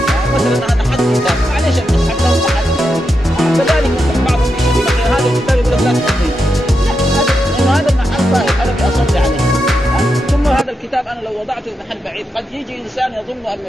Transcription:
Already playing: D#3 B3 D#4 F#4 G#4 C#5
0.08 kick, snare, clap, closed hi-hat, shaker
0.25 B1, shaker
0.38 B2 B3 D#4 F#4 G#4, open hi-hat, shaker
0.55 shaker
0.69 kick, closed hi-hat, shaker
0.85 B1, shaker
0.98 B2 B3 D#4 F#4 G#4, open hi-hat, shaker
1.15 shaker
1.29 B1, kick, snare, clap, closed hi-hat, shaker
1.44 B3 D#4 F#4 B4, shaker
1.59 F2, open hi-hat, shaker
1.75 shaker
1.88 E2 E3 G#3 B3 E4 F#4 G#4, kick, closed hi-hat, shaker
2.05 shaker
2.19 E2 C#5, open hi-hat, shaker
2.34 B3 E4 F#4 G#4, shaker
2.48 kick, snare, clap, closed hi-hat, shaker
2.65 E2, shaker
2.78 E3 B3 E4 F#4 G#4, open hi-hat, shaker
2.95 shaker
3.09 kick, closed hi-hat, shaker
3.25 E2, shaker
3.38 E3 B3 E4 F#4 G#4, open hi-hat, shaker
3.55 shaker
3.69 kick, snare, clap, closed hi-hat, shaker
3.84 E2 B3 E4 F#4 G#4, shaker
3.99 C#2, open hi-hat, shaker
4.14 C2, shaker
4.28 B1 D#3 B3 D#4 F#4 G#4, kick, closed hi-hat, shaker
4.45 shaker
4.59 B1 B4, open hi-hat, shaker
4.74 B3 D#4 F#4 G#4, shaker
4.88 kick, snare, clap, closed hi-hat, shaker
5.04 B1, shaker
5.18 B2 B3 D#4 F#4 G#4, open hi-hat, shaker
5.35 shaker
5.49 kick, closed hi-hat, shaker
5.64 B1, shaker
5.78 B2 B3 D#4 F#4 G#4, open hi-hat, shaker
5.95 shaker
6.09 B1, kick, snare, clap, closed hi-hat, shaker
6.24 B3 D#4 F#4 B4, shaker
6.38 G1, open hi-hat, shaker
6.54 shaker
6.68 F#1 C#3 A#3 C#4 F#4 A#4, kick, closed hi-hat, shaker
6.85 shaker
6.99 F#1 C#5, open hi-hat, shaker
7.14 A#3 C#4 F#4 A#4, shaker
7.28 kick, snare, clap, closed hi-hat, shaker
7.44 F#1, shaker
7.58 F#2 A#3 C#4 F#4 A#4, open hi-hat, shaker
7.75 shaker
7.89 kick, closed hi-hat, shaker
8.04 F#1, shaker
8.18 F#2 A#3 C#4 F#4 A#4, open hi-hat, shaker
8.35 shaker
8.49 kick, snare, clap, closed hi-hat, shaker
8.64 F#1 A#3 C#4 F#4 A#4, shaker
8.79 C#2, open hi-hat, shaker
8.95 C2, shaker
9.08 B1 D#3 B3 D#4 F#4 G#4, kick, closed hi-hat, shaker
9.25 shaker
9.39 B1 C#5, open hi-hat, shaker
9.54 B3 D#4 F#4 A#4, shaker
9.68 kick, snare, clap, closed hi-hat, shaker
9.85 B1, shaker
9.98 B2 B3 D#4 F#4 G#4, open hi-hat, shaker
10.15 shaker
10.29 kick, closed hi-hat, shaker
10.45 B1, shaker
10.58 B3

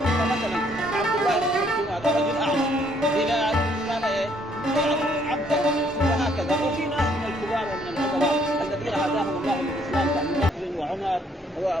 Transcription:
Already playing: A2 D3 A3
0.04 A3, tabla na, tabla ge
0.13 D3
0.30 A4
0.55 A4, tabla na
0.71 A3
0.78 F4
0.92 G4
1.04 A4, tabla na
1.17 G4
1.28 A3 F4
1.42 F4
1.53 G4, tabla te
1.67 A4
1.79 tabla te
1.89 A2
2.04 D4, tabla tin
2.29 tabla na
2.46 D3 D4
2.54 C4, tabla te
2.66 tabla te
2.79 A4, tabla ke
2.92 tabla te
3.02 D4, tabla te
3.06 A3
3.17 tabla te
3.28 A4, tabla ke
3.41 tabla te
3.52 A3, tabla na, tabla ge
3.65 A3
3.76 A4
4.02 A4, tabla na
4.23 A2
4.28 A4, tabla na
4.52 A4, tabla na
4.64 C4
4.75 D4, tabla na
4.80 D3
5.02 A4, tabla na
5.26 A4
5.39 A3
5.50 D4 A4, tabla tin
5.56 F4
5.64 D4
5.77 A4
5.96 A3
6.00 C4 A4, tabla na, tabla ge
6.25 tabla ge
6.49 D4 A4, tabla te
6.54 A2
6.62 tabla te
6.74 tabla ke
6.86 tabla te
6.98 D3 A3, tabla na, tabla ge
7.47 A4, tabla na
7.56 A3
7.71 A4, tabla na
7.96 C4, tabla na
8.14 A3
8.21 D4
8.46 tabla na
8.70 A2 A4
8.95 D4, tabla tin
9.19 A4
9.30 D3
9.44 C4, tabla te
9.57 tabla te
9.68 A4, tabla ke
9.81 tabla te
9.89 A3
9.93 D4, tabla na, tabla ge
10.17 A4, tabla te
10.35 C4
10.42 A3, tabla na, tabla ge

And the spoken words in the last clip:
فمثلا عبد الله بن مكتوم هذا رجل أعمى. بلال كان إيه؟ يعني عبدا. وهكذا. وفي ناس من الكبار ومن العظماء الذين هداهم الله للإسلام كأبي بكر وعمر